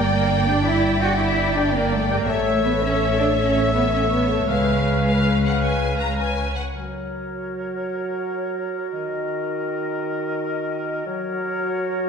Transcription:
0.00 2.24 G1 medium
0.00 0.11 A#3 medium
0.00 0.11 A#4 medium
0.00 2.24 D5 medium
0.00 2.24 G5 medium
0.00 2.28 G5 medium
0.12 0.47 A#3 medium
0.12 0.47 A#4 medium
0.47 0.65 D4 medium
0.47 0.55 G4 medium
0.47 0.54 D5 medium
0.47 0.54 G5 medium
0.66 1.02 E4 medium
0.66 1.03 E5 medium
1.01 1.19 F#4 medium
1.01 1.09 G4 medium
1.01 1.08 D5 medium
1.01 1.22 F#5 medium
1.01 1.08 G5 medium
1.20 1.55 E4 medium
1.20 1.58 E5 medium
1.55 1.74 D4 medium
1.55 1.62 G4 medium
1.55 1.62 D5 medium
1.55 1.74 D5 medium
1.55 1.62 G5 medium
1.73 1.92 A#3 medium
1.73 1.94 A#4 medium
1.91 2.10 A3 medium
1.91 2.10 A4 medium
2.09 2.28 A#3 medium
2.09 2.16 G4 medium
2.09 2.31 A#4 medium
2.09 2.16 D5 medium
2.09 2.16 G5 medium
2.28 4.49 A1 medium
2.28 2.64 A3 medium
2.28 2.79 A4 medium
2.28 4.49 A4 medium
2.28 2.64 A4 medium
2.28 2.79 C#5 medium
2.28 6.52 C#5 medium
2.28 2.79 C#5 medium
2.28 4.45 E5 medium
2.28 2.79 E5 medium
2.64 2.71 B3 medium
2.64 2.84 B4 medium
2.82 3.18 C#4 medium
2.82 3.35 A4 medium
2.82 3.35 C#5 medium
2.82 3.36 C#5 medium
2.82 3.18 C#5 medium
2.82 3.36 E5 medium
3.18 3.26 D4 medium
3.18 3.25 D5 medium
3.36 3.73 C#4 medium
3.36 3.91 A4 medium
3.36 3.91 C#5 medium
3.36 3.73 C#5 medium
3.36 3.93 C#5 medium
3.36 3.91 E5 medium
3.36 3.92 E5 medium
3.74 3.92 B3 medium
3.74 3.80 B4 medium
3.93 4.00 C#4 medium
3.93 4.48 A4 medium
3.93 3.99 C#5 medium
3.93 4.47 C#5 medium
3.93 4.49 C#5 soft
3.93 4.51 E5 medium
4.11 4.30 B3 medium
4.11 4.29 B4 medium
4.29 4.49 A3 medium
4.29 4.48 A4 medium
4.48 6.52 C#2 medium
4.48 6.14 G#3 medium
4.48 6.15 G#4 medium
4.48 6.56 B4 medium
4.48 6.52 B4 medium
4.48 6.53 B4 medium
4.48 6.52 C#5 medium
4.48 5.01 F5 medium
4.48 6.56 F5 medium
5.06 5.41 F5 medium
5.44 5.62 F#5 medium
5.62 5.99 G#5 medium
5.99 6.18 A#5 medium
6.17 6.55 G#5 medium
6.55 6.63 F#5 medium
6.74 8.87 F#3 soft
6.74 11.02 F#4 soft
6.74 11.02 A#4 soft
6.74 8.88 C#5 soft
8.91 11.02 D#3 medium
8.91 11.08 D#5 soft
11.06 12.08 F#3 medium
11.06 12.08 F#4 medium
11.06 12.08 A#4 medium
11.06 12.08 C#5 medium

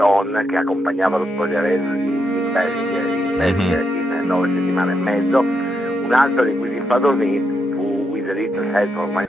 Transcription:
0.00 9.25 C#4 medium
0.00 9.25 G#4 medium
0.00 9.25 A#4 medium
1.01 2.08 G#3 medium
2.07 3.68 A#3 loud
3.69 4.25 A#3 medium
4.24 5.07 F#3 loud
5.06 5.32 G#3 medium
5.30 6.10 A#3 medium
6.10 6.39 A#3 medium
6.38 7.98 G#3 medium
8.53 9.25 G#3 loud

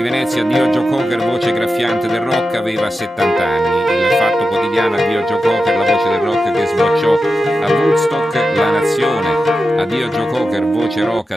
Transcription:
0.10 0.28 F3 medium
0.10 0.29 C4 medium
0.10 1.01 D#4 medium
0.31 0.50 F3 medium
0.31 0.51 C4 medium
0.53 0.89 F3 medium
0.53 0.91 C4 medium
0.98 1.16 F3 medium
0.98 1.17 C4 medium
0.98 1.21 F4 medium
1.20 1.38 F3 medium
1.20 1.39 C4 medium
1.24 2.74 F4 medium
1.42 1.79 F3 medium
1.42 1.80 C4 loud
1.87 2.06 F3 medium
1.87 2.06 C4 medium
2.09 2.27 F3 medium
2.09 2.28 C4 medium
2.31 2.68 F3 loud
2.31 2.69 C4 loud
2.76 2.94 F3 medium
2.76 2.95 C4 medium
2.99 3.17 F3 medium
2.99 3.18 C4 medium
3.20 3.56 A#3 medium
3.20 3.57 F4 medium
3.20 3.38 G#4 medium
3.36 3.45 C5 medium
3.44 3.89 A#4 medium
3.65 3.83 A#3 medium
3.65 3.84 F4 medium
3.87 4.06 A#3 medium
3.87 4.07 F4 medium
3.87 4.35 C5 loud
4.10 4.46 A#3 medium
4.10 4.47 F4 loud
4.33 4.79 A#4 medium
4.53 4.72 A#3 medium
4.53 4.73 F4 medium
4.76 4.95 A#3 medium
4.76 4.95 F4 medium
4.76 5.24 G#4 medium
4.98 5.34 A#3 medium
4.98 5.35 F4 loud
5.22 5.43 A#4 medium
5.43 5.61 A#3 medium
5.43 5.62 F4 medium
5.43 5.52 A#4 medium
5.51 5.61 C5 medium
5.59 5.69 A#4 medium
5.65 5.84 A#3 medium
5.65 5.84 F4 medium
5.65 5.77 C5 medium
5.76 5.83 A#4 medium
5.82 5.94 C5 medium
5.86 6.23 A#3 medium
5.86 6.24 F4 medium
5.93 6.12 A#4 medium
6.10 6.58 F4 medium
6.32 6.51 A#3 medium
6.32 6.51 F4 medium
6.54 6.73 A#3 medium
6.54 6.74 F4 medium
6.54 6.80 G#4 medium
6.78 7.14 D#3 medium
6.78 7.14 A#3 loud
6.78 7.01 A#4 medium
7.01 7.23 A#4 medium
7.22 7.40 D#3 medium
7.22 7.41 A#3 medium
7.22 7.67 G#4 medium
7.44 7.62 D#3 medium
7.44 7.63 A#3 medium
7.67 8.03 D#3 medium
7.67 8.04 A#3 medium
7.67 7.93 G#4 medium
7.91 8.34 A#4 medium
8.11 8.29 D#3 medium
8.11 8.30 A#3 medium
8.33 8.52 D#3 medium
8.33 8.53 A#3 medium
8.33 8.59 C5 medium
8.56 8.92 D#3 medium
8.56 8.93 A#3 loud
8.56 8.84 A#4 medium
8.83 9.06 G#4 medium
9.00 9.19 D#3 medium
9.00 9.20 A#3 medium
9.05 9.50 A#4 medium
9.22 9.41 D#3 medium
9.22 9.42 A#3 medium
9.45 9.82 D#3 medium
9.45 9.83 A#3 medium
9.45 10.15 F4 medium
9.90 10.08 D#3 medium
9.90 10.09 A#3 medium
10.12 10.31 D#3 medium
10.12 10.32 A#3 medium
10.35 10.71 F3 medium
10.35 10.72 C4 medium
10.35 10.46 D#4 medium
10.35 11.06 D#4 medium
10.44 10.54 C4 soft
10.52 11.05 D#4 medium
10.79 10.98 F3 medium
10.79 10.99 C4 medium
11.02 11.19 F3 medium
11.02 11.19 C4 soft
11.02 11.19 F4 medium

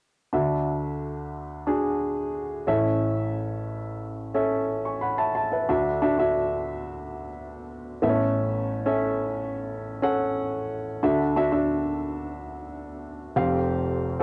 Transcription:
0.33 2.63 D2 medium
0.33 2.63 D3 soft
0.33 1.43 D4 medium
0.33 1.44 F#4 medium
0.33 1.44 E5 medium
1.67 2.67 D4 medium
1.67 2.67 F#4 soft
1.67 2.68 G#4 medium
2.67 5.31 A1 soft
2.67 5.31 A2 medium
2.67 3.78 C#4 medium
2.67 3.78 A4 medium
2.67 3.78 E5 medium
4.34 5.45 C#4 medium
4.34 5.45 A4 medium
4.34 4.68 E5 medium
4.85 5.01 G#5 soft
4.85 5.01 C#6 soft
5.01 5.18 F#5 soft
5.01 5.17 B5 medium
5.18 5.34 E5 soft
5.18 5.34 A5 medium
5.35 5.50 E5 soft
5.35 5.51 A5 medium
5.52 5.84 B4 soft
5.52 5.68 E5 soft
5.69 7.99 D2 medium
5.69 7.99 D3 medium
5.69 5.96 D4 medium
5.69 5.96 F#4 medium
5.69 5.97 E5 medium
6.02 6.16 D4 medium
6.02 6.16 F#4 medium
6.02 6.16 E5 medium
6.19 7.29 D4 medium
6.19 7.29 F#4 medium
6.19 7.29 E5 medium
8.02 10.66 A1 medium
8.02 10.66 A2 medium
8.02 8.09 B3 medium
8.02 8.71 A4 medium
8.02 8.72 E5 medium
8.09 8.75 C#4 medium
8.86 9.82 C#4 medium
8.86 9.82 A4 medium
8.86 9.83 E5 medium
10.02 10.85 C#4 medium
10.02 10.86 A4 medium
10.02 10.86 F#5 medium
11.03 13.33 D2 medium
11.03 13.33 D3 medium
11.03 11.31 D4 medium
11.03 11.31 F#4 medium
11.03 11.31 E5 medium
11.36 11.50 D4 medium
11.36 11.50 F#4 medium
11.36 11.51 E5 medium
11.52 12.63 D4 medium
11.52 12.63 F#4 medium
11.52 12.63 E5 medium
13.36 14.23 F1 medium
13.36 14.23 F2 medium
13.36 14.06 C4 medium
13.36 14.06 G4 medium
13.36 14.06 F5 medium
14.20 14.23 C4 medium

